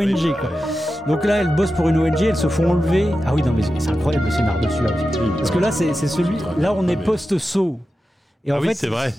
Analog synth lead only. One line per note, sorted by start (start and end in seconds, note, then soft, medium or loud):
0.13 0.52 C#5 loud
0.51 0.90 D#5 loud
0.88 1.12 F5 medium
1.13 1.64 F#5 loud
1.63 2.14 F5 loud
2.13 2.31 D#5 loud
2.31 2.40 D#5 medium
2.38 3.13 C#5 medium
4.13 4.59 F5 loud
4.63 5.15 D#5 loud
5.13 5.47 C#5 loud
5.47 5.82 B4 medium
5.80 6.13 C#5 medium
6.14 6.53 D#5 loud
6.56 6.65 F5 medium
6.63 7.63 D#5 medium